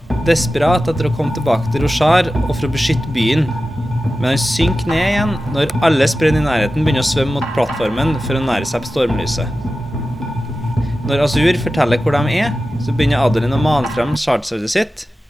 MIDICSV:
0, 0, Header, 1, 3, 480
1, 0, Start_track
1, 0, Tempo, 560748
1, 92, Time_signature, 4, 2, 24, 8
1, 12126, End_track
2, 0, Start_track
2, 0, Title_t, "Taiko and cinematic ensemble drums"
2, 87, Note_on_c, 9, 47, 73
2, 89, Note_on_c, 9, 48, 70
2, 90, Note_on_c, 9, 41, 100
2, 93, Note_on_c, 9, 45, 73
2, 172, Note_off_c, 9, 47, 0
2, 174, Note_off_c, 9, 48, 0
2, 176, Note_off_c, 9, 41, 0
2, 178, Note_off_c, 9, 45, 0
2, 210, Note_on_c, 9, 48, 46
2, 218, Note_on_c, 9, 47, 62
2, 231, Note_on_c, 9, 45, 62
2, 296, Note_off_c, 9, 48, 0
2, 304, Note_off_c, 9, 47, 0
2, 317, Note_off_c, 9, 45, 0
2, 334, Note_on_c, 9, 47, 88
2, 335, Note_on_c, 9, 45, 94
2, 335, Note_on_c, 9, 48, 58
2, 419, Note_off_c, 9, 47, 0
2, 421, Note_off_c, 9, 45, 0
2, 421, Note_off_c, 9, 48, 0
2, 458, Note_on_c, 9, 48, 24
2, 544, Note_off_c, 9, 48, 0
2, 568, Note_on_c, 9, 48, 70
2, 575, Note_on_c, 9, 47, 90
2, 585, Note_on_c, 9, 45, 89
2, 653, Note_off_c, 9, 48, 0
2, 661, Note_off_c, 9, 47, 0
2, 671, Note_off_c, 9, 45, 0
2, 685, Note_on_c, 9, 48, 22
2, 770, Note_off_c, 9, 48, 0
2, 816, Note_on_c, 9, 48, 54
2, 822, Note_on_c, 9, 45, 110
2, 823, Note_on_c, 9, 47, 93
2, 901, Note_off_c, 9, 48, 0
2, 908, Note_off_c, 9, 45, 0
2, 908, Note_off_c, 9, 47, 0
2, 936, Note_on_c, 9, 48, 22
2, 1022, Note_off_c, 9, 48, 0
2, 1062, Note_on_c, 9, 48, 67
2, 1067, Note_on_c, 9, 47, 69
2, 1072, Note_on_c, 9, 45, 73
2, 1147, Note_off_c, 9, 48, 0
2, 1153, Note_off_c, 9, 47, 0
2, 1157, Note_off_c, 9, 45, 0
2, 1171, Note_on_c, 9, 48, 24
2, 1178, Note_on_c, 9, 47, 63
2, 1181, Note_on_c, 9, 45, 68
2, 1256, Note_off_c, 9, 48, 0
2, 1263, Note_off_c, 9, 47, 0
2, 1267, Note_off_c, 9, 45, 0
2, 1284, Note_on_c, 9, 48, 56
2, 1301, Note_on_c, 9, 47, 61
2, 1307, Note_on_c, 9, 45, 66
2, 1370, Note_off_c, 9, 48, 0
2, 1387, Note_off_c, 9, 47, 0
2, 1393, Note_off_c, 9, 45, 0
2, 1412, Note_on_c, 9, 48, 25
2, 1425, Note_on_c, 9, 45, 71
2, 1428, Note_on_c, 9, 47, 75
2, 1497, Note_off_c, 9, 48, 0
2, 1511, Note_off_c, 9, 45, 0
2, 1513, Note_off_c, 9, 47, 0
2, 1533, Note_on_c, 9, 48, 66
2, 1537, Note_on_c, 9, 47, 87
2, 1538, Note_on_c, 9, 41, 80
2, 1550, Note_on_c, 9, 45, 107
2, 1619, Note_off_c, 9, 48, 0
2, 1623, Note_off_c, 9, 47, 0
2, 1624, Note_off_c, 9, 41, 0
2, 1635, Note_off_c, 9, 45, 0
2, 1658, Note_on_c, 9, 48, 22
2, 1744, Note_off_c, 9, 48, 0
2, 1776, Note_on_c, 9, 47, 84
2, 1777, Note_on_c, 9, 48, 55
2, 1781, Note_on_c, 9, 45, 93
2, 1862, Note_off_c, 9, 47, 0
2, 1863, Note_off_c, 9, 48, 0
2, 1866, Note_off_c, 9, 45, 0
2, 1905, Note_on_c, 9, 48, 23
2, 1990, Note_off_c, 9, 48, 0
2, 2012, Note_on_c, 9, 41, 104
2, 2019, Note_on_c, 9, 47, 65
2, 2020, Note_on_c, 9, 48, 73
2, 2023, Note_on_c, 9, 45, 74
2, 2098, Note_off_c, 9, 41, 0
2, 2105, Note_off_c, 9, 47, 0
2, 2106, Note_off_c, 9, 48, 0
2, 2109, Note_off_c, 9, 45, 0
2, 2138, Note_on_c, 9, 45, 62
2, 2142, Note_on_c, 9, 48, 47
2, 2148, Note_on_c, 9, 47, 67
2, 2223, Note_off_c, 9, 45, 0
2, 2228, Note_off_c, 9, 48, 0
2, 2233, Note_off_c, 9, 47, 0
2, 2254, Note_on_c, 9, 45, 92
2, 2260, Note_on_c, 9, 48, 54
2, 2262, Note_on_c, 9, 47, 89
2, 2340, Note_off_c, 9, 45, 0
2, 2345, Note_off_c, 9, 48, 0
2, 2348, Note_off_c, 9, 47, 0
2, 2382, Note_on_c, 9, 48, 20
2, 2468, Note_off_c, 9, 48, 0
2, 2489, Note_on_c, 9, 45, 98
2, 2500, Note_on_c, 9, 48, 63
2, 2504, Note_on_c, 9, 47, 87
2, 2575, Note_off_c, 9, 45, 0
2, 2585, Note_off_c, 9, 48, 0
2, 2590, Note_off_c, 9, 47, 0
2, 2619, Note_on_c, 9, 48, 21
2, 2704, Note_off_c, 9, 48, 0
2, 2733, Note_on_c, 9, 45, 99
2, 2736, Note_on_c, 9, 48, 58
2, 2744, Note_on_c, 9, 47, 103
2, 2819, Note_off_c, 9, 45, 0
2, 2821, Note_off_c, 9, 48, 0
2, 2829, Note_off_c, 9, 47, 0
2, 2864, Note_on_c, 9, 48, 23
2, 2949, Note_off_c, 9, 48, 0
2, 2977, Note_on_c, 9, 48, 68
2, 2984, Note_on_c, 9, 45, 76
2, 2989, Note_on_c, 9, 47, 68
2, 3063, Note_off_c, 9, 48, 0
2, 3070, Note_off_c, 9, 45, 0
2, 3075, Note_off_c, 9, 47, 0
2, 3102, Note_on_c, 9, 45, 73
2, 3105, Note_on_c, 9, 47, 68
2, 3108, Note_on_c, 9, 48, 23
2, 3188, Note_off_c, 9, 45, 0
2, 3191, Note_off_c, 9, 47, 0
2, 3193, Note_off_c, 9, 48, 0
2, 3225, Note_on_c, 9, 45, 65
2, 3225, Note_on_c, 9, 47, 67
2, 3232, Note_on_c, 9, 48, 58
2, 3311, Note_off_c, 9, 45, 0
2, 3311, Note_off_c, 9, 47, 0
2, 3317, Note_off_c, 9, 48, 0
2, 3340, Note_on_c, 9, 45, 66
2, 3347, Note_on_c, 9, 47, 71
2, 3350, Note_on_c, 9, 48, 22
2, 3425, Note_off_c, 9, 45, 0
2, 3432, Note_off_c, 9, 47, 0
2, 3435, Note_off_c, 9, 48, 0
2, 3458, Note_on_c, 9, 45, 97
2, 3462, Note_on_c, 9, 47, 90
2, 3465, Note_on_c, 9, 41, 71
2, 3472, Note_on_c, 9, 48, 65
2, 3544, Note_off_c, 9, 45, 0
2, 3547, Note_off_c, 9, 47, 0
2, 3550, Note_off_c, 9, 41, 0
2, 3558, Note_off_c, 9, 48, 0
2, 3599, Note_on_c, 9, 48, 21
2, 3685, Note_off_c, 9, 48, 0
2, 3704, Note_on_c, 9, 45, 105
2, 3709, Note_on_c, 9, 47, 83
2, 3714, Note_on_c, 9, 48, 55
2, 3789, Note_off_c, 9, 45, 0
2, 3795, Note_off_c, 9, 47, 0
2, 3799, Note_off_c, 9, 48, 0
2, 3835, Note_on_c, 9, 48, 23
2, 3921, Note_off_c, 9, 48, 0
2, 3943, Note_on_c, 9, 47, 97
2, 3945, Note_on_c, 9, 41, 104
2, 3947, Note_on_c, 9, 48, 70
2, 3952, Note_on_c, 9, 45, 111
2, 4029, Note_off_c, 9, 47, 0
2, 4030, Note_off_c, 9, 41, 0
2, 4033, Note_off_c, 9, 48, 0
2, 4038, Note_off_c, 9, 45, 0
2, 4075, Note_on_c, 9, 48, 47
2, 4161, Note_off_c, 9, 48, 0
2, 4187, Note_on_c, 9, 37, 67
2, 4194, Note_off_c, 9, 37, 0
2, 4194, Note_on_c, 9, 37, 76
2, 4279, Note_off_c, 9, 37, 0
2, 4315, Note_on_c, 9, 48, 21
2, 4401, Note_off_c, 9, 48, 0
2, 4423, Note_on_c, 9, 47, 101
2, 4435, Note_on_c, 9, 45, 95
2, 4440, Note_on_c, 9, 48, 67
2, 4509, Note_off_c, 9, 47, 0
2, 4520, Note_off_c, 9, 45, 0
2, 4526, Note_off_c, 9, 48, 0
2, 4562, Note_on_c, 9, 48, 24
2, 4648, Note_off_c, 9, 48, 0
2, 4670, Note_on_c, 9, 47, 97
2, 4675, Note_on_c, 9, 45, 100
2, 4679, Note_on_c, 9, 48, 59
2, 4755, Note_off_c, 9, 47, 0
2, 4761, Note_off_c, 9, 45, 0
2, 4765, Note_off_c, 9, 48, 0
2, 4800, Note_on_c, 9, 48, 23
2, 4886, Note_off_c, 9, 48, 0
2, 4904, Note_on_c, 9, 47, 97
2, 4913, Note_on_c, 9, 45, 105
2, 4920, Note_on_c, 9, 48, 75
2, 4990, Note_off_c, 9, 47, 0
2, 4998, Note_off_c, 9, 45, 0
2, 5005, Note_off_c, 9, 48, 0
2, 5037, Note_on_c, 9, 48, 25
2, 5122, Note_off_c, 9, 48, 0
2, 5150, Note_on_c, 9, 47, 59
2, 5152, Note_on_c, 9, 48, 55
2, 5158, Note_on_c, 9, 45, 66
2, 5235, Note_off_c, 9, 47, 0
2, 5238, Note_off_c, 9, 48, 0
2, 5244, Note_off_c, 9, 45, 0
2, 5264, Note_on_c, 9, 47, 78
2, 5268, Note_on_c, 9, 45, 67
2, 5273, Note_on_c, 9, 48, 22
2, 5350, Note_off_c, 9, 47, 0
2, 5354, Note_off_c, 9, 45, 0
2, 5359, Note_off_c, 9, 48, 0
2, 5385, Note_on_c, 9, 45, 106
2, 5388, Note_on_c, 9, 47, 95
2, 5389, Note_on_c, 9, 48, 61
2, 5392, Note_on_c, 9, 41, 70
2, 5471, Note_off_c, 9, 45, 0
2, 5474, Note_off_c, 9, 47, 0
2, 5475, Note_off_c, 9, 48, 0
2, 5477, Note_off_c, 9, 41, 0
2, 5515, Note_on_c, 9, 48, 23
2, 5600, Note_off_c, 9, 48, 0
2, 5624, Note_on_c, 9, 45, 98
2, 5629, Note_on_c, 9, 48, 53
2, 5634, Note_on_c, 9, 47, 90
2, 5709, Note_off_c, 9, 45, 0
2, 5715, Note_off_c, 9, 48, 0
2, 5719, Note_off_c, 9, 47, 0
2, 5748, Note_on_c, 9, 48, 24
2, 5833, Note_off_c, 9, 48, 0
2, 5861, Note_on_c, 9, 45, 102
2, 5865, Note_on_c, 9, 48, 68
2, 5870, Note_on_c, 9, 41, 105
2, 5875, Note_on_c, 9, 47, 103
2, 5947, Note_off_c, 9, 45, 0
2, 5951, Note_off_c, 9, 48, 0
2, 5956, Note_off_c, 9, 41, 0
2, 5960, Note_off_c, 9, 47, 0
2, 5990, Note_on_c, 9, 48, 53
2, 6075, Note_off_c, 9, 48, 0
2, 6106, Note_on_c, 9, 48, 54
2, 6109, Note_on_c, 9, 45, 67
2, 6116, Note_on_c, 9, 47, 63
2, 6192, Note_off_c, 9, 48, 0
2, 6195, Note_off_c, 9, 45, 0
2, 6202, Note_off_c, 9, 47, 0
2, 6222, Note_on_c, 9, 48, 21
2, 6229, Note_on_c, 9, 45, 73
2, 6231, Note_on_c, 9, 47, 74
2, 6307, Note_off_c, 9, 48, 0
2, 6315, Note_off_c, 9, 45, 0
2, 6317, Note_off_c, 9, 47, 0
2, 6339, Note_on_c, 9, 48, 65
2, 6352, Note_on_c, 9, 37, 74
2, 6353, Note_off_c, 9, 37, 0
2, 6353, Note_on_c, 9, 37, 77
2, 6425, Note_off_c, 9, 48, 0
2, 6439, Note_off_c, 9, 37, 0
2, 6470, Note_on_c, 9, 48, 23
2, 6556, Note_off_c, 9, 48, 0
2, 6586, Note_on_c, 9, 48, 55
2, 6588, Note_on_c, 9, 37, 72
2, 6671, Note_off_c, 9, 48, 0
2, 6673, Note_off_c, 9, 37, 0
2, 6706, Note_on_c, 9, 48, 23
2, 6792, Note_off_c, 9, 48, 0
2, 6820, Note_on_c, 9, 48, 67
2, 6825, Note_on_c, 9, 41, 72
2, 6833, Note_on_c, 9, 45, 74
2, 6834, Note_on_c, 9, 47, 64
2, 6905, Note_off_c, 9, 48, 0
2, 6910, Note_off_c, 9, 41, 0
2, 6918, Note_off_c, 9, 45, 0
2, 6919, Note_off_c, 9, 47, 0
2, 6938, Note_on_c, 9, 48, 22
2, 6949, Note_on_c, 9, 45, 70
2, 6953, Note_on_c, 9, 47, 67
2, 7023, Note_off_c, 9, 48, 0
2, 7035, Note_off_c, 9, 45, 0
2, 7039, Note_off_c, 9, 47, 0
2, 7049, Note_on_c, 9, 48, 58
2, 7063, Note_on_c, 9, 45, 93
2, 7067, Note_on_c, 9, 47, 95
2, 7135, Note_off_c, 9, 48, 0
2, 7148, Note_off_c, 9, 45, 0
2, 7153, Note_off_c, 9, 47, 0
2, 7176, Note_on_c, 9, 48, 21
2, 7261, Note_off_c, 9, 48, 0
2, 7293, Note_on_c, 9, 48, 68
2, 7379, Note_off_c, 9, 48, 0
2, 7423, Note_on_c, 9, 48, 21
2, 7508, Note_off_c, 9, 48, 0
2, 7538, Note_on_c, 9, 48, 53
2, 7624, Note_off_c, 9, 48, 0
2, 7656, Note_on_c, 9, 48, 20
2, 7742, Note_off_c, 9, 48, 0
2, 7782, Note_on_c, 9, 48, 68
2, 7783, Note_on_c, 9, 41, 119
2, 7787, Note_on_c, 9, 47, 65
2, 7795, Note_on_c, 9, 45, 71
2, 7868, Note_off_c, 9, 41, 0
2, 7868, Note_off_c, 9, 48, 0
2, 7872, Note_off_c, 9, 47, 0
2, 7881, Note_off_c, 9, 45, 0
2, 7903, Note_on_c, 9, 48, 46
2, 7913, Note_on_c, 9, 45, 68
2, 7913, Note_on_c, 9, 47, 74
2, 7988, Note_off_c, 9, 48, 0
2, 7998, Note_off_c, 9, 45, 0
2, 7999, Note_off_c, 9, 47, 0
2, 8018, Note_on_c, 9, 48, 53
2, 8030, Note_on_c, 9, 47, 88
2, 8031, Note_on_c, 9, 45, 98
2, 8104, Note_off_c, 9, 48, 0
2, 8116, Note_off_c, 9, 47, 0
2, 8117, Note_off_c, 9, 45, 0
2, 8150, Note_on_c, 9, 48, 21
2, 8235, Note_off_c, 9, 48, 0
2, 8259, Note_on_c, 9, 48, 64
2, 8268, Note_on_c, 9, 45, 93
2, 8272, Note_on_c, 9, 47, 91
2, 8344, Note_off_c, 9, 48, 0
2, 8354, Note_off_c, 9, 45, 0
2, 8358, Note_off_c, 9, 47, 0
2, 8378, Note_on_c, 9, 48, 21
2, 8463, Note_off_c, 9, 48, 0
2, 8492, Note_on_c, 9, 48, 57
2, 8507, Note_on_c, 9, 45, 99
2, 8511, Note_on_c, 9, 47, 100
2, 8578, Note_off_c, 9, 48, 0
2, 8593, Note_off_c, 9, 45, 0
2, 8596, Note_off_c, 9, 47, 0
2, 8620, Note_on_c, 9, 48, 23
2, 8706, Note_off_c, 9, 48, 0
2, 8731, Note_on_c, 9, 48, 63
2, 8745, Note_on_c, 9, 47, 77
2, 8749, Note_on_c, 9, 45, 74
2, 8817, Note_off_c, 9, 48, 0
2, 8830, Note_off_c, 9, 47, 0
2, 8834, Note_off_c, 9, 45, 0
2, 8854, Note_on_c, 9, 48, 25
2, 8870, Note_on_c, 9, 47, 67
2, 8875, Note_on_c, 9, 45, 70
2, 8939, Note_off_c, 9, 48, 0
2, 8956, Note_off_c, 9, 47, 0
2, 8960, Note_off_c, 9, 45, 0
2, 8978, Note_on_c, 9, 48, 59
2, 8984, Note_on_c, 9, 47, 69
2, 8986, Note_on_c, 9, 45, 69
2, 9063, Note_off_c, 9, 48, 0
2, 9069, Note_off_c, 9, 47, 0
2, 9071, Note_off_c, 9, 45, 0
2, 9104, Note_on_c, 9, 45, 72
2, 9104, Note_on_c, 9, 47, 69
2, 9189, Note_off_c, 9, 45, 0
2, 9190, Note_off_c, 9, 47, 0
2, 9216, Note_on_c, 9, 47, 97
2, 9217, Note_on_c, 9, 48, 70
2, 9222, Note_on_c, 9, 41, 66
2, 9223, Note_on_c, 9, 45, 103
2, 9301, Note_off_c, 9, 47, 0
2, 9303, Note_off_c, 9, 48, 0
2, 9308, Note_off_c, 9, 41, 0
2, 9308, Note_off_c, 9, 45, 0
2, 9343, Note_on_c, 9, 48, 23
2, 9428, Note_off_c, 9, 48, 0
2, 9456, Note_on_c, 9, 47, 98
2, 9458, Note_on_c, 9, 48, 55
2, 9466, Note_on_c, 9, 45, 105
2, 9542, Note_off_c, 9, 47, 0
2, 9543, Note_off_c, 9, 48, 0
2, 9552, Note_off_c, 9, 45, 0
2, 9592, Note_on_c, 9, 48, 24
2, 9678, Note_off_c, 9, 48, 0
2, 9695, Note_on_c, 9, 47, 72
2, 9699, Note_on_c, 9, 41, 83
2, 9708, Note_on_c, 9, 48, 85
2, 9710, Note_on_c, 9, 45, 75
2, 9780, Note_off_c, 9, 47, 0
2, 9785, Note_off_c, 9, 41, 0
2, 9793, Note_off_c, 9, 48, 0
2, 9796, Note_off_c, 9, 45, 0
2, 9814, Note_on_c, 9, 47, 70
2, 9826, Note_on_c, 9, 48, 51
2, 9827, Note_on_c, 9, 45, 65
2, 9900, Note_off_c, 9, 47, 0
2, 9911, Note_off_c, 9, 48, 0
2, 9913, Note_off_c, 9, 45, 0
2, 9930, Note_on_c, 9, 47, 91
2, 9950, Note_on_c, 9, 48, 59
2, 9954, Note_on_c, 9, 45, 93
2, 10016, Note_off_c, 9, 47, 0
2, 10036, Note_off_c, 9, 48, 0
2, 10040, Note_off_c, 9, 45, 0
2, 10081, Note_on_c, 9, 48, 21
2, 10167, Note_off_c, 9, 48, 0
2, 10176, Note_on_c, 9, 47, 89
2, 10188, Note_on_c, 9, 48, 69
2, 10190, Note_on_c, 9, 45, 106
2, 10261, Note_off_c, 9, 47, 0
2, 10273, Note_off_c, 9, 48, 0
2, 10276, Note_off_c, 9, 45, 0
2, 10307, Note_on_c, 9, 48, 24
2, 10392, Note_off_c, 9, 48, 0
2, 10416, Note_on_c, 9, 47, 86
2, 10427, Note_on_c, 9, 48, 62
2, 10433, Note_on_c, 9, 45, 98
2, 10502, Note_off_c, 9, 47, 0
2, 10513, Note_off_c, 9, 48, 0
2, 10518, Note_off_c, 9, 45, 0
2, 10549, Note_on_c, 9, 48, 24
2, 10635, Note_off_c, 9, 48, 0
2, 10659, Note_on_c, 9, 47, 68
2, 10660, Note_on_c, 9, 48, 75
2, 10673, Note_on_c, 9, 45, 69
2, 10745, Note_off_c, 9, 47, 0
2, 10746, Note_off_c, 9, 48, 0
2, 10759, Note_off_c, 9, 45, 0
2, 10774, Note_on_c, 9, 47, 62
2, 10781, Note_on_c, 9, 48, 25
2, 10793, Note_on_c, 9, 45, 74
2, 10860, Note_off_c, 9, 47, 0
2, 10866, Note_off_c, 9, 48, 0
2, 10878, Note_off_c, 9, 45, 0
2, 10891, Note_on_c, 9, 48, 67
2, 10897, Note_on_c, 9, 47, 68
2, 10912, Note_on_c, 9, 45, 65
2, 10976, Note_off_c, 9, 48, 0
2, 10983, Note_off_c, 9, 47, 0
2, 10998, Note_off_c, 9, 45, 0
2, 11011, Note_on_c, 9, 48, 24
2, 11016, Note_on_c, 9, 47, 72
2, 11025, Note_on_c, 9, 45, 75
2, 11096, Note_off_c, 9, 48, 0
2, 11102, Note_off_c, 9, 47, 0
2, 11110, Note_off_c, 9, 45, 0
2, 11130, Note_on_c, 9, 41, 71
2, 11130, Note_on_c, 9, 47, 96
2, 11132, Note_on_c, 9, 48, 71
2, 11138, Note_on_c, 9, 45, 109
2, 11215, Note_off_c, 9, 41, 0
2, 11216, Note_off_c, 9, 47, 0
2, 11218, Note_off_c, 9, 48, 0
2, 11224, Note_off_c, 9, 45, 0
2, 11260, Note_on_c, 9, 48, 21
2, 11345, Note_off_c, 9, 48, 0
2, 11368, Note_on_c, 9, 48, 57
2, 11369, Note_on_c, 9, 47, 81
2, 11383, Note_on_c, 9, 45, 94
2, 11454, Note_off_c, 9, 48, 0
2, 11455, Note_off_c, 9, 47, 0
2, 11469, Note_off_c, 9, 45, 0
2, 11493, Note_on_c, 9, 48, 25
2, 11579, Note_off_c, 9, 48, 0
2, 11600, Note_on_c, 9, 41, 102
2, 11606, Note_on_c, 9, 47, 112
2, 11610, Note_on_c, 9, 48, 77
2, 11614, Note_on_c, 9, 45, 106
2, 11686, Note_off_c, 9, 41, 0
2, 11691, Note_off_c, 9, 47, 0
2, 11695, Note_off_c, 9, 48, 0
2, 11699, Note_off_c, 9, 45, 0
2, 11738, Note_on_c, 9, 48, 53
2, 11824, Note_off_c, 9, 48, 0
2, 11846, Note_on_c, 9, 37, 70
2, 11853, Note_on_c, 9, 48, 56
2, 11855, Note_off_c, 9, 37, 0
2, 11855, Note_on_c, 9, 37, 80
2, 11938, Note_off_c, 9, 48, 0
2, 11941, Note_off_c, 9, 37, 0
2, 11973, Note_on_c, 9, 48, 21
2, 12058, Note_off_c, 9, 48, 0
2, 12087, Note_on_c, 9, 47, 97
2, 12088, Note_on_c, 9, 45, 90
2, 12096, Note_on_c, 9, 48, 69
2, 12126, Note_off_c, 9, 45, 0
2, 12126, Note_off_c, 9, 47, 0
2, 12126, Note_off_c, 9, 48, 0
2, 12126, End_track
3, 0, Start_track
3, 0, Title_t, "Drums"
3, 93, Note_on_c, 9, 76, 56
3, 179, Note_off_c, 9, 76, 0
3, 569, Note_on_c, 9, 76, 43
3, 655, Note_off_c, 9, 76, 0
3, 812, Note_on_c, 9, 76, 37
3, 897, Note_off_c, 9, 76, 0
3, 1061, Note_on_c, 9, 76, 54
3, 1147, Note_off_c, 9, 76, 0
3, 1424, Note_on_c, 9, 76, 41
3, 1510, Note_off_c, 9, 76, 0
3, 1544, Note_on_c, 9, 76, 46
3, 1630, Note_off_c, 9, 76, 0
3, 1784, Note_on_c, 9, 76, 42
3, 1870, Note_off_c, 9, 76, 0
3, 2019, Note_on_c, 9, 76, 61
3, 2104, Note_off_c, 9, 76, 0
3, 2510, Note_on_c, 9, 76, 46
3, 2596, Note_off_c, 9, 76, 0
3, 2746, Note_on_c, 9, 76, 41
3, 2832, Note_off_c, 9, 76, 0
3, 2981, Note_on_c, 9, 76, 62
3, 3067, Note_off_c, 9, 76, 0
3, 3349, Note_on_c, 9, 76, 45
3, 3434, Note_off_c, 9, 76, 0
3, 3463, Note_on_c, 9, 76, 43
3, 3549, Note_off_c, 9, 76, 0
3, 3710, Note_on_c, 9, 76, 43
3, 3796, Note_off_c, 9, 76, 0
3, 3956, Note_on_c, 9, 76, 67
3, 4041, Note_off_c, 9, 76, 0
3, 4439, Note_on_c, 9, 76, 50
3, 4525, Note_off_c, 9, 76, 0
3, 4685, Note_on_c, 9, 76, 40
3, 4770, Note_off_c, 9, 76, 0
3, 4919, Note_on_c, 9, 76, 62
3, 5005, Note_off_c, 9, 76, 0
3, 5277, Note_on_c, 9, 76, 42
3, 5362, Note_off_c, 9, 76, 0
3, 5391, Note_on_c, 9, 76, 40
3, 5477, Note_off_c, 9, 76, 0
3, 5637, Note_on_c, 9, 76, 44
3, 5723, Note_off_c, 9, 76, 0
3, 5880, Note_on_c, 9, 76, 57
3, 5965, Note_off_c, 9, 76, 0
3, 6360, Note_on_c, 9, 76, 44
3, 6446, Note_off_c, 9, 76, 0
3, 6599, Note_on_c, 9, 76, 38
3, 6685, Note_off_c, 9, 76, 0
3, 6839, Note_on_c, 9, 76, 58
3, 6924, Note_off_c, 9, 76, 0
3, 7201, Note_on_c, 9, 76, 44
3, 7287, Note_off_c, 9, 76, 0
3, 7323, Note_on_c, 9, 76, 45
3, 7408, Note_off_c, 9, 76, 0
3, 7564, Note_on_c, 9, 76, 39
3, 7650, Note_off_c, 9, 76, 0
3, 7795, Note_on_c, 9, 76, 64
3, 7881, Note_off_c, 9, 76, 0
3, 8278, Note_on_c, 9, 76, 44
3, 8363, Note_off_c, 9, 76, 0
3, 8516, Note_on_c, 9, 76, 38
3, 8602, Note_off_c, 9, 76, 0
3, 8747, Note_on_c, 9, 76, 53
3, 8833, Note_off_c, 9, 76, 0
3, 9105, Note_on_c, 9, 76, 40
3, 9191, Note_off_c, 9, 76, 0
3, 9225, Note_on_c, 9, 76, 38
3, 9311, Note_off_c, 9, 76, 0
3, 9466, Note_on_c, 9, 76, 40
3, 9551, Note_off_c, 9, 76, 0
3, 9701, Note_on_c, 9, 76, 52
3, 9787, Note_off_c, 9, 76, 0
3, 10188, Note_on_c, 9, 76, 43
3, 10274, Note_off_c, 9, 76, 0
3, 10422, Note_on_c, 9, 76, 38
3, 10508, Note_off_c, 9, 76, 0
3, 10665, Note_on_c, 9, 76, 51
3, 10751, Note_off_c, 9, 76, 0
3, 11028, Note_on_c, 9, 76, 36
3, 11113, Note_off_c, 9, 76, 0
3, 11146, Note_on_c, 9, 76, 39
3, 11232, Note_off_c, 9, 76, 0
3, 11385, Note_on_c, 9, 76, 39
3, 11470, Note_off_c, 9, 76, 0
3, 11620, Note_on_c, 9, 76, 53
3, 11706, Note_off_c, 9, 76, 0
3, 12126, End_track
0, 0, End_of_file